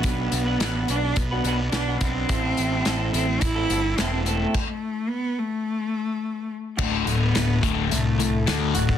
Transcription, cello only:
\new Staff \with { instrumentName = "Cello" } { \time 4/4 \key d \mixolydian \tempo 4 = 107 b4. d'8 b4 d'8 c'8~ | c'4. c'8 e'4 c'8 a8~ | a16 a8. b8 a2 r8 | a8. b8. a8 a4. r8 | }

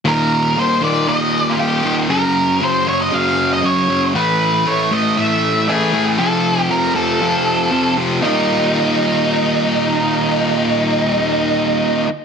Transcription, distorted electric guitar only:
\new Staff \with { instrumentName = "Distorted electric guitar" } { \clef bass \time 4/4 \key ees \lydian \tempo 4 = 118 <ees, bes, ees>4 <ees, bes, ees>8 <ees, bes, ees>8 <ees, bes, ees>4 <ees, bes, ees>8 <ees, bes, ees>8 | <ges, des ges>4 <ges, des ges>8 <ges, des ges>8 <ges, des ges>4 <ges, des ges>8 <ges, des ges>8 | <a, e a>4 <a, e a>8 <a, e a>8 <a, e a>4 <a, e a>8 <a, e a>8 | <f, c f>4 <f, c f>8 <f, c f>8 <f, c f>4 <f, c f>8 <f, c f>8 |
<ees, bes, ees g bes ees'>1~ | <ees, bes, ees g bes ees'>1 | }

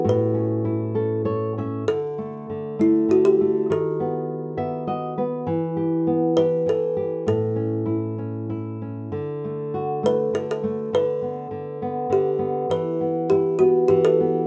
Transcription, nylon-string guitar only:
\new Staff \with { instrumentName = "Nylon-string guitar" } { \time 3/4 \key d \major \tempo 4 = 100 a,8 cis'8 e'8 <cis' a'>8 <a' cis''>8 <cis' e''>8 | d8 a8 d8 a8 d8 a8 | dis8 b4 <b e''>8 <fis' dis''>8 <b b'>8 | e8 g'8 b8 g'8 e8 g'8 |
a,8 cis'8 e'8 cis'8 e'8 cis'8 | d8 a8 fis'8 a8 d8 a8 | d8 b8 d8 b8 d8 b8 | e8 b8 e'8 b8 e8 b8 | }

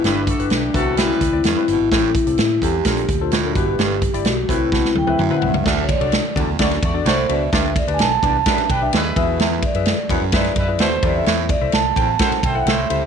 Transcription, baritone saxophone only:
\new Staff \with { instrumentName = "Baritone saxophone" } { \clef bass \time 4/4 \key d \mixolydian \tempo 4 = 128 g,8 r4 e,8 fis,8 r8 g,8 b,8 | a,8 r4 e,8 f,8 r8 a,8 b,8 | g,8 r4 a,8 b,8 r8 fis,8 g,8 | d,8 r4 e,8 fis,8 r8 a,8 b,8 |
g,8 r4 e,8 fis,8 r8 g,8 b,8 | e,8 r4 fis,8 gis,8 r8 b,8 c8 | a,8 r4 e,8 fis,8 r8 a,8 c8 | }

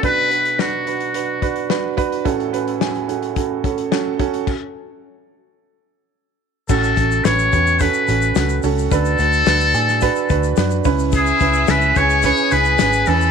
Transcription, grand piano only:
<<
  \new Staff \with { instrumentName = "Grand piano" } { \time 4/4 \key a \major \tempo 4 = 108 <d' fis' b'>8 <d' fis'>8 <d' fis' b'>8 <d' fis' b'>8 <d' fis' b'>8 <d' fis' b'>8 <d' fis' b'>8 <d' fis' b'>8 | <cis' fis' a'>8 <cis' fis' b'>8 <cis' fis' gis'>8 <cis' fis' a'>8 <cis' fis' a'>8 <cis' fis' a'>8 <cis' fis' a'>8 <cis' fis' a'>8 | r1 | <cis' fis' a'>8 <cis' fis' a'>8 <cis' fis' b'>8 <cis' fis' b'>8 <cis' fis' a'>8 <cis' fis' a'>8 <cis' fis' a'>8 <cis' fis' a'>8 |
<d' fis' b'>8 <d' fis' b'>8 <d' fis' b'>8 <d' fis' gis'>8 <d' fis' b'>8 <d' fis' b'>8 <d' fis' b'>8 <cis' e' b'>8~ | <cis' e' b'>8 <cis' e' b'>8 <cis' e' gis'>8 <cis' e' b'>8 <cis' e' b'>8 <cis' e' b'>8 <cis' e' b'>8 <cis' e' gis'>8 | }
  \new Staff \with { instrumentName = "Grand piano" } { \clef bass \time 4/4 \key a \major <b,, b,>1 | <a,, a,>1 | r1 | a,4. r2 r8 |
d4. r2 cis8~ | cis4 r2 r8 e8 | }
>>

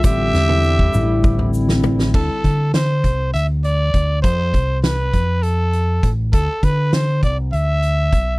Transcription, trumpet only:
\new Staff \with { instrumentName = "Trumpet" } { \time 7/8 \key d \dorian \tempo 4 = 100 e''2~ e''8 r4 | a'4 c''4 e''8 d''4 | c''4 b'4 a'4 r8 | a'8 b'8 c''8 d''8 e''4. | }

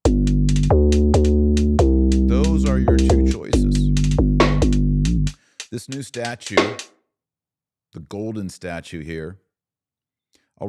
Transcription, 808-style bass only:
\new Staff \with { instrumentName = "808-style bass" } { \clef bass \time 4/4 \key g \minor \tempo 4 = 138 g,,4. d,4 d,4. | c,2~ c,8 c,8 c,8 r8 | g,,4. g,,4 g,,4 bes,,16 g,,16 | r1 |
r1 | r1 | }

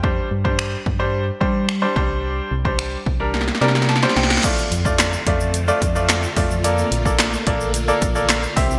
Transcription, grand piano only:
\new Staff \with { instrumentName = "Grand piano" } { \time 4/4 \key f \major \tempo 4 = 109 << { r1 | r2 r8 d''8 a''8 g''8 | r1 | r1 | } \\ { <g d' c''>8 r16 <g d' c''>8 r8 <g d' c''>8 r16 <g d' c''>8 r16 <g d' c''>16 <g d' c''>8~ | <g d' c''>8 r16 <g d' c''>8 r8 <g d' bes'>8 r16 <g d' bes'>8 r16 <g d' c''>8 r16 | <a f' d''>8 r16 <a f' d''>8 r16 <a f' d''>8 r16 <a f' d''>16 r16 <a f' d''>8 r16 <a f' d''>16 r16 | <bes a' d''>8 r16 <bes a' d''>8 r16 <bes a' d''>8 r16 <bes a' d''>16 r16 <bes a' d''>8 r16 <c' g' e''>8 | } >> }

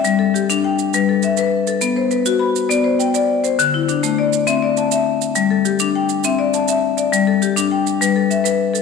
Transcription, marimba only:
\new Staff \with { instrumentName = "Marimba" } { \time 12/8 \key g \major \tempo 4. = 136 << { <e'' g''>8 a'8 g'4 g''4 b'8 a'8 e''4. a'8~ | a'8 c''8 b'4 b''4 d''8 c''8 g''4. c''8~ | c''8 e'8 d'4 d''4 e''8 d''8 a''4. r8 | r8 a'8 g'4 g''4 e''8 d''8 a''4. d''8~ |
d''8 a'8 g'4 g''4 b'8 a'8 e''4. a'8 | } \\ { g4 r8 d'4 r8 g4 r8 b'4 r8 | b4 r8 fis'4 r8 b4 r8 d''4 r8 | d4 r8 a4 r8 c'4 r8 e''4 r8 | g4 r8 d'4 r8 c'4 r8 e''4 r8 |
g4 r8 d'4 r8 g4 r8 b'4 r8 | } >> }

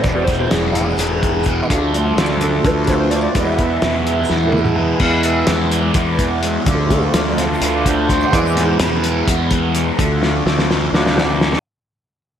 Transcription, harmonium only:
\new Staff \with { instrumentName = "Harmonium" } { \time 7/8 \tempo 4 = 127 << { <e gis b e'>2.~ <e gis b e'>8 | <f a d' f'>2.~ <f a d' f'>8 | <e gis b e'>2.~ <e gis b e'>8 | f''8 e''4 d''4. r8 |
r2 b'8 c''4 | d''8 c''8 b'4 b'8 r4 | r2 c''8 d''4 | } \\ { r2. r8 | r2. r8 | r2. r8 | <gis b e'>4. r2 |
<a d' f'>2~ <a d' f'>8 <a d' f'>8 r8 | <gis b e'>8 r2. | <a d' f'>4. r8 <a d' f'>8 r4 | } >> }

